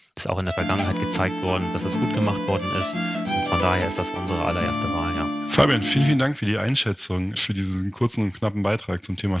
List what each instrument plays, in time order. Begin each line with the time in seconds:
0.46 fiddle E5
0.58 steel-string acoustic guitar D2 A2 F3 A3 D4 E4, fiddle F5
0.79 fiddle D5
0.85 steel-string acoustic guitar F3 A3 D4 E4
0.92 fiddle B4
1.12 steel-string acoustic guitar F3 A3 D4 E4, fiddle A4
1.26 fiddle A4
1.47 fiddle G4
1.58 steel-string acoustic guitar F3 A3 D4 E4, fiddle A4
1.80 steel-string acoustic guitar F3 A3 D4 E4, fiddle B4
1.91 steel-string acoustic guitar D2 A2 F3 A3 D4 E4, fiddle A4
2.14 fiddle C5
2.19 steel-string acoustic guitar F3 A3 D4 E4
2.27 fiddle B4
2.46 steel-string acoustic guitar F3 A3 D4 E4, fiddle C5
2.60 fiddle D5
2.81 fiddle E5
2.93 steel-string acoustic guitar F3 A3 D4 E4, fiddle F5
3.14 steel-string acoustic guitar F3 A3 D4 E4, fiddle E5
3.26 steel-string acoustic guitar E2 B2 G3 B3 D4 E4, fiddle G5
3.47 fiddle D5
3.53 steel-string acoustic guitar G3 B3 D4 E4
3.60 fiddle B4
3.80 steel-string acoustic guitar G3 B3 D4 E4, fiddle A4
3.94 fiddle A4
4.15 fiddle G4
4.26 steel-string acoustic guitar G3 B3 D4 E4, fiddle A4
4.47 steel-string acoustic guitar G3 B3 D4 E4, fiddle D5
4.60 steel-string acoustic guitar D2 A2 D3 A3 D4 F4
4.86 steel-string acoustic guitar D3 A3 D4 F4
5.14 steel-string acoustic guitar D3 A3 D4 F4
5.60 steel-string acoustic guitar D3 A3 D4 F4
5.79 steel-string acoustic guitar D3 A3 D4 F4
5.92 steel-string acoustic guitar D2 A2 D3 A3 D4 F4